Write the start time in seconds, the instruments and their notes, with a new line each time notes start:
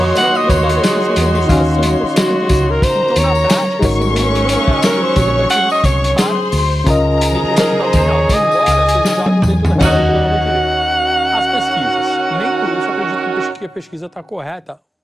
Already playing: fingered electric bass F2, horn section A#2 D#4 F#4, reed electric piano D#3 D#4 F4 F#4 C#5, alto saxophone C#5, string section C#5 C6
0.15 alto saxophone F#5, snare, closed hi-hat, tambourine
0.35 alto saxophone D#5, tambourine
0.49 fingered electric bass D#2, alto saxophone C#5, kick, closed hi-hat, tambourine
0.69 closed hi-hat
0.83 alto saxophone G#4, snare, closed hi-hat, tambourine
1.16 fingered electric bass E2, closed hi-hat, tambourine
1.35 tambourine
1.46 fingered electric bass D#2, reed electric piano D#3 D#4 F5, kick, closed hi-hat, tambourine
1.51 reed electric piano C#4 F#4
1.83 closed hi-hat, tambourine
2.03 muted fingered electric bass stroke
2.16 alto saxophone F#4, snare, closed hi-hat, tambourine
2.49 fingered electric bass C#2, kick, closed hi-hat, tambourine
2.70 alto saxophone A#4
2.82 string section A#4 A#5, alto saxophone C5, kick, closed hi-hat, tambourine
3.16 fingered electric bass D#2, alto saxophone C#5, closed hi-hat, tambourine
3.35 tambourine
3.50 snare, closed hi-hat, tambourine
3.79 fingered electric bass G#1, horn section G#2 F#3 C#4, reed electric piano G#3 D#4 F#4, string section C#5 C#6, kick, closed hi-hat, tambourine
3.83 reed electric piano A#4 C#5
4.01 tambourine
4.16 closed hi-hat, tambourine
4.35 closed hi-hat
4.49 closed hi-hat, tambourine
4.68 muted fingered electric bass stroke, kick
4.82 alto saxophone A#4, snare, closed hi-hat, tambourine
5.03 alto saxophone C5
5.16 fingered electric bass A#1, alto saxophone C#5, kick, closed hi-hat, tambourine
5.50 alto saxophone F#5, closed hi-hat, tambourine
5.70 alto saxophone D#5, tambourine
5.84 fingered electric bass C2, alto saxophone C#5, kick, closed hi-hat, tambourine
6.04 closed hi-hat
6.18 alto saxophone G#4, string section C5 C6, snare, closed hi-hat, tambourine
6.52 fingered electric bass D2, open hi-hat, tambourine
6.84 fingered electric bass C#2, reed electric piano C#3 C#4 F4, horn section F3 D#4 G#4, string section A#4 A#5, kick, closed hi-hat, tambourine
6.89 reed electric piano A#4 D#5
7.21 closed hi-hat, tambourine
7.44 muted fingered electric bass stroke
7.57 alto saxophone A#4, snare, closed hi-hat, tambourine
7.82 alto saxophone C5
7.93 fingered electric bass D#2, alto saxophone C#5, kick, closed hi-hat, tambourine
8.29 string section G#4 G#5, kick, snare, closed hi-hat, tambourine
8.34 alto saxophone D#5
8.52 tambourine
8.66 fingered electric bass C#2, closed hi-hat, tambourine
8.89 closed hi-hat
9.05 snare, tambourine
9.26 high tom
9.42 fingered electric bass E2, mid tom, tambourine
9.65 floor tom, tambourine
9.76 reed electric piano D#3 C#4
9.81 fingered electric bass D#2, horn section D#3 C#4 F#4, string section D#4 C#5 F#5, reed electric piano D#4 F#4, alto saxophone F#5, kick, floor tom, tambourine, crash
9.87 reed electric piano D#5